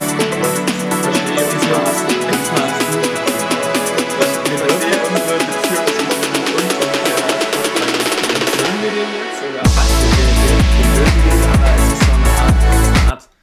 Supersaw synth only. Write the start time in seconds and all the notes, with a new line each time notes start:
Already playing: D4 E4 F#4 A4 D5
0.20 D4 E4 F#4 A4 E5
0.44 D4 E4 F#4 A4 E5
0.91 D4 E4 F#4 A4 E5
1.03 D4 E4 F#4 A4 A5
1.86 D4 E4 F#4 A4 E5
2.09 G#4 B4 E5
2.33 G#4 B4 F#5
2.80 G#4 B4 E5
2.92 G#4 B4 E5
3.27 G#4 B4 E5
3.75 G#4 B4 D5
3.98 G#4 B4 E5
4.22 G#4 B4 E5
4.69 G#4 B4 E5
4.81 G#4 B4 G#5
5.64 G#4 B4 E5
5.87 C#4 E4 F#4 A4 E5
6.11 C#4 E4 F#4 A4 F#5
6.58 C#4 E4 F#4 A4 E5
6.70 C#4 E4 F#4 A4 E5
7.05 C#4 E4 F#4 A4 E5
7.53 C#4 E4 F#4 A4 C#5
7.76 C#4 E4 F#4 A4 E5
8.00 C#4 E4 F#4 A4 E5
8.47 C#4 E4 F#4 A4 E5
8.59 C#4 E4 F#4 A4 G#5
9.65 E4 A4 C#5
9.89 E4 A4 E5
10.36 E4 A4 C#5
10.48 E4 A4 C#5
10.83 E4 A4 C#5
11.31 E4 A4 B4
11.54 E4 A4 C#5
11.78 E4 A4 C#5
12.25 E4 A4 C#5
12.37 E4 A4 F#5